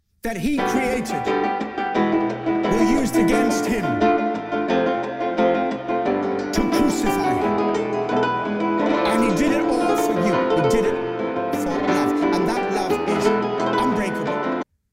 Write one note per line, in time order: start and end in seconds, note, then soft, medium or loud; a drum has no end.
0.57 0.78 G1 medium
0.57 0.74 B2 medium
0.57 0.74 D3 medium
0.57 0.75 G3 medium
0.57 0.75 B3 medium
0.57 0.74 G4 medium
0.75 0.92 G3 soft
0.75 0.92 B3 soft
0.75 0.91 G4 medium
0.83 1.10 D2 medium
0.93 muted nylon-string guitar stroke medium
1.09 1.25 G3 soft
1.09 1.26 B3 soft
1.09 1.26 G4 medium
1.18 1.51 G1 medium
1.26 1.43 B2 medium
1.26 1.43 D3 medium
1.26 1.43 G3 medium
1.26 1.43 B3 medium
1.26 1.42 G4 medium
1.43 1.60 G3 soft
1.43 1.60 B3 soft
1.43 1.60 G4 medium
1.60 1.87 D2 medium
1.60 muted nylon-string guitar stroke medium
1.78 1.95 G3 medium
1.78 1.94 B3 medium
1.78 1.94 G4 medium
1.94 2.15 E1 medium
1.94 2.11 B2 medium
1.94 2.11 E3 medium
1.94 2.12 G#3 medium
1.94 2.12 B3 medium
1.94 2.11 E4 medium
2.12 2.29 G#3 soft
2.12 2.29 B3 soft
2.12 2.29 E4 medium
2.21 2.47 B1 medium
2.29 muted nylon-string guitar stroke medium
2.46 2.63 G#3 soft
2.46 2.63 B3 medium
2.46 2.63 E4 medium
2.55 2.88 E1 medium
2.63 2.80 B2 medium
2.63 2.80 E3 medium
2.63 2.80 G#3 medium
2.63 2.79 B3 medium
2.63 2.79 E4 medium
2.80 2.97 G#3 soft
2.80 2.97 B3 soft
2.80 2.97 E4 medium
2.97 3.24 B1 medium
2.97 muted nylon-string guitar stroke medium
3.14 3.31 G#3 medium
3.14 3.31 B3 medium
3.14 3.31 E4 medium
3.31 3.52 D2 loud
3.31 3.48 D3 medium
3.31 3.48 A3 medium
3.31 3.48 D4 medium
3.31 3.48 F4 medium
3.49 3.65 A3 soft
3.49 3.65 D4 medium
3.49 3.65 F4 medium
3.57 3.84 A1 medium
3.66 muted nylon-string guitar stroke medium
3.83 4.00 A3 soft
3.83 4.00 D4 soft
3.83 4.00 F4 medium
3.92 4.25 D2 medium
4.00 4.17 D3 medium
4.00 4.17 A3 medium
4.00 4.17 D4 medium
4.00 4.17 F4 medium
4.18 4.34 A3 soft
4.18 4.34 D4 soft
4.18 4.34 F4 medium
4.34 4.61 A1 medium
4.34 muted nylon-string guitar stroke medium
4.52 4.68 A3 soft
4.52 4.69 D4 medium
4.52 4.68 F4 medium
4.68 4.89 F2 medium
4.68 4.85 C3 medium
4.68 4.85 F3 medium
4.68 4.86 A3 medium
4.68 4.86 C4 medium
4.68 4.85 F4 medium
4.86 5.02 A3 soft
4.86 5.03 C4 medium
4.86 5.02 F4 medium
4.94 5.21 C2 medium
5.03 muted nylon-string guitar stroke medium
5.20 5.37 A3 soft
5.20 5.37 C4 medium
5.20 5.37 F4 medium
5.28 5.62 F2 medium
5.37 5.54 C3 medium
5.37 5.54 F3 medium
5.37 5.54 A3 medium
5.37 5.54 C4 medium
5.37 5.53 F4 medium
5.54 5.70 A3 soft
5.54 5.70 C4 medium
5.54 5.70 F4 medium
5.71 5.98 C2 medium
5.71 muted nylon-string guitar stroke medium
5.88 6.06 A3 medium
5.88 6.05 C4 medium
5.88 6.05 F4 medium
6.05 6.25 G1 medium
6.05 6.72 G2 medium
6.05 6.22 B2 medium
6.05 6.22 D3 medium
6.05 6.22 G3 medium
6.05 6.21 B3 medium
6.05 6.22 D4 medium
6.05 6.20 G4 medium
6.22 7.43 D3 medium
6.22 6.38 G3 soft
6.22 6.39 B3 soft
6.22 6.39 C#4 medium
6.22 6.39 G4 soft
6.31 6.45 G1 medium
6.39 6.88 D4 medium
6.39 muted nylon-string guitar stroke medium
6.49 6.69 D2 medium
6.55 6.73 G3 soft
6.55 6.73 B3 soft
6.55 6.71 E4 medium
6.55 6.73 G4 soft
6.72 7.01 D2 medium
6.72 7.07 G2 medium
6.72 6.90 B2 medium
6.72 6.90 D3 medium
6.72 6.91 G3 medium
6.72 6.90 B3 medium
6.72 7.06 E4 medium
6.72 6.89 G4 medium
6.89 7.07 G3 soft
6.89 7.07 B3 soft
6.89 7.42 D4 medium
6.89 7.07 G4 soft
7.06 7.35 G1 medium
7.06 7.25 G2 medium
7.06 7.23 G4 medium
7.06 muted nylon-string guitar stroke soft
7.24 7.42 F#2 medium
7.24 7.42 G3 soft
7.24 7.42 B3 soft
7.24 7.41 F#4 medium
7.24 7.42 G4 soft
7.41 7.63 E1 medium
7.41 8.10 E2 medium
7.41 7.59 B2 medium
7.41 7.59 E3 medium
7.41 7.59 G#3 medium
7.41 7.59 G#3 soft
7.41 7.59 B3 medium
7.41 8.78 B3 soft
7.41 7.58 E4 medium
7.41 8.59 E4 soft
7.41 7.57 G#4 medium
7.58 8.44 G#3 medium
7.58 7.75 G#3 soft
7.58 7.76 B3 soft
7.58 7.76 E4 soft
7.58 7.74 G#4 medium
7.68 7.82 E1 medium
7.74 7.93 A4 medium
7.74 muted nylon-string guitar stroke medium
7.85 8.05 B1 medium
7.93 8.10 G#3 soft
7.93 8.11 B3 soft
7.93 8.10 E4 soft
7.93 8.08 G#4 medium
8.09 8.38 B1 medium
8.09 8.80 E2 medium
8.09 8.27 B2 medium
8.09 8.28 E3 medium
8.09 8.28 G#3 medium
8.09 8.28 B3 medium
8.09 8.27 E4 medium
8.09 8.16 B4 medium
8.16 8.22 A4 medium
8.23 8.60 B4 loud
8.28 8.45 G#3 soft
8.28 8.45 B3 soft
8.28 8.44 E4 soft
8.45 8.72 A1 medium
8.45 8.77 G#3 medium
8.45 muted nylon-string guitar stroke medium
8.60 8.79 G#3 soft
8.60 8.79 B3 soft
8.60 8.78 E4 medium
8.60 8.79 E4 soft
8.77 9.00 D2 medium
8.77 8.86 D3 medium
8.77 10.14 D3 medium
8.77 8.96 F3 soft
8.77 8.87 A3 medium
8.77 10.15 A3 soft
8.77 8.87 D4 medium
8.77 8.89 F4 medium
8.77 8.87 F4 medium
8.86 8.91 D3 soft
8.86 8.91 A3 soft
8.86 8.92 D4 soft
8.86 8.93 D4 medium
8.86 8.89 E4 medium
8.86 8.92 F4 soft
8.90 8.95 D3 medium
8.90 8.96 A3 soft
8.90 8.96 D4 medium
8.90 9.11 E4 medium
8.90 8.97 F4 medium
8.94 9.13 D3 medium
8.94 9.82 F3 medium
8.94 9.13 A3 medium
8.94 9.29 D4 medium
8.94 9.14 D4 medium
8.94 9.14 F4 medium
9.05 9.18 D2 medium
9.12 9.47 A3 soft
9.12 9.47 D4 soft
9.12 9.45 E4 medium
9.22 9.42 A1 medium
9.29 9.62 F4 medium
9.46 9.74 A1 medium
9.46 10.14 A2 medium
9.46 9.88 E4 medium
9.46 muted nylon-string guitar stroke soft
9.63 9.79 F4 medium
9.81 10.09 E2 medium
9.81 9.98 D3 soft
9.81 9.99 A3 soft
9.81 9.98 D4 soft
9.81 10.16 F4 medium
9.81 9.97 F4 soft
9.89 9.98 G#4 medium
9.98 10.16 A3 soft
9.98 10.16 D4 soft
9.98 10.15 F4 soft
9.98 10.32 A4 medium
10.16 10.36 F2 medium
10.16 10.32 C3 medium
10.16 11.19 F3 medium
10.16 10.23 F3 medium
10.16 10.23 A3 medium
10.16 10.24 C4 medium
10.16 10.24 F4 medium
10.24 10.27 F3 soft
10.24 10.28 A3 soft
10.24 10.28 C4 soft
10.24 10.29 F4 soft
10.29 10.32 F3 medium
10.29 10.33 A3 medium
10.29 10.33 C4 medium
10.29 10.33 F4 medium
10.33 10.50 C3 medium
10.33 10.50 F3 medium
10.33 10.50 A3 medium
10.33 11.51 C4 medium
10.33 10.50 C4 medium
10.33 10.49 F4 medium
10.33 10.50 B4 medium
10.42 10.55 F2 medium
10.50 10.84 A3 soft
10.50 10.84 C4 soft
10.50 10.84 F4 soft
10.50 10.57 A4 medium
10.58 10.79 C2 medium
10.58 10.63 B4 medium
10.64 11.19 A4 medium
10.85 10.98 C2 medium
10.85 11.51 C3 medium
10.85 muted nylon-string guitar stroke soft
11.02 11.17 B2 medium
11.19 11.34 A2 medium
11.19 11.36 E3 medium
11.19 11.35 F3 soft
11.19 11.36 A3 soft
11.19 11.36 C4 soft
11.19 11.35 F4 soft
11.36 11.51 G#2 medium
11.36 11.53 F3 medium
11.36 11.53 A3 soft
11.36 11.53 C4 soft
11.36 11.52 F4 soft
11.53 11.73 G2 medium
11.53 12.54 G2 medium
11.53 11.70 D4 medium
11.53 muted nylon-string guitar stroke medium
11.70 12.20 D3 medium
11.70 11.77 D3 soft
11.70 11.78 G3 soft
11.70 11.87 C#4 medium
11.74 11.92 G2 medium
11.74 11.81 D3 soft
11.74 11.78 B3 soft
11.74 11.78 G4 soft
11.79 11.86 D3 medium
11.79 11.82 G3 medium
11.79 11.82 B3 medium
11.79 11.83 G4 medium
11.83 11.86 G3 medium
11.83 11.87 B3 medium
11.83 11.87 G4 medium
11.87 12.04 B2 medium
11.87 12.04 D3 medium
11.87 12.04 G3 medium
11.87 12.03 B3 medium
11.87 12.37 D4 medium
11.87 12.03 G4 medium
11.95 12.15 D2 medium
12.04 12.21 G3 soft
12.04 12.21 B3 soft
12.04 12.21 E4 medium
12.04 12.21 G4 soft
12.21 12.48 D2 loud
12.21 12.38 B2 medium
12.21 12.88 D3 medium
12.21 12.38 D3 medium
12.21 12.38 G3 medium
12.21 12.38 B3 medium
12.21 12.56 E4 medium
12.21 12.37 G4 medium
12.38 12.55 G3 soft
12.38 12.55 B3 soft
12.38 12.90 D4 medium
12.38 12.55 G4 soft
12.55 12.82 F#2 medium
12.55 12.72 G2 medium
12.55 12.74 G4 medium
12.55 muted nylon-string guitar stroke medium
12.72 12.89 F#2 medium
12.72 12.90 F#4 medium
12.89 13.57 E2 medium
12.89 13.10 E2 medium
12.89 13.06 G#4 medium
12.89 muted nylon-string guitar stroke medium
13.07 13.13 E3 soft
13.07 13.91 G#3 medium
13.07 13.24 G#4 medium
13.11 13.18 E3 medium
13.11 13.14 G#3 soft
13.11 13.15 B3 soft
13.11 13.15 E4 soft
13.15 13.28 E2 medium
13.15 13.18 G#3 soft
13.15 13.19 B3 medium
13.15 13.19 E4 medium
13.19 13.23 E3 medium
13.19 13.23 G#3 medium
13.19 13.24 B3 medium
13.19 13.24 E4 medium
13.24 13.40 B2 medium
13.24 13.40 E3 medium
13.24 13.40 G#3 medium
13.24 13.40 B3 medium
13.24 13.39 E4 medium
13.24 13.42 A4 loud
13.32 13.52 B1 medium
13.40 13.57 G#3 soft
13.40 13.57 B3 soft
13.40 13.57 E4 soft
13.40 13.59 G#4 medium
13.58 13.85 B1 medium
13.58 14.26 E2 medium
13.58 13.74 B2 medium
13.58 13.74 E3 medium
13.58 13.75 G#3 medium
13.58 13.74 B3 medium
13.58 13.73 E4 medium
13.58 13.66 B4 medium
13.66 13.72 C5 medium
13.73 13.91 G#3 soft
13.73 13.91 B3 soft
13.73 13.91 E4 soft
13.73 14.27 B4 medium
13.92 14.19 E2 medium
13.92 14.24 G#3 medium
13.92 muted nylon-string guitar stroke medium
14.25 14.46 D2 medium
14.25 14.63 D3 medium
14.25 14.42 D3 medium
14.25 14.43 A3 medium
14.25 14.60 D4 medium
14.25 14.42 D4 medium
14.25 14.42 F4 medium
14.43 14.63 F3 medium
14.43 14.59 A3 soft
14.43 14.63 C4 medium
14.43 14.59 D4 soft
14.43 14.59 F4 soft
14.52 14.63 D2 medium
14.60 muted nylon-string guitar stroke medium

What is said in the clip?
that he created were used against him to crucify him. And he did it all for you. He did it for love. And that love is unbreakable.